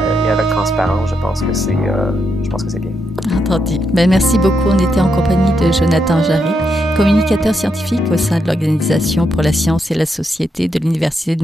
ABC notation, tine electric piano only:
X:1
M:4/4
L:1/8
Q:"Swing" 1/4=74
K:Bbdor
V:1 name="Tine electric piano"
z3 [G,=A,CEF]3 z2 | [F,=A,C=D=E] z [F,A,CDE] z4 z | z3 [A,B,CE_G] z [A,B,CEF] z2 |]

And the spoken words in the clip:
et avec transparence, je pense que c'est je pense que c'est bien. Entendu. Ben, merci beaucoup. On était en compagnie de Jonathan Jarry, communicateur scientifique au sein de l'Organisation pour la science et la société de l'Université de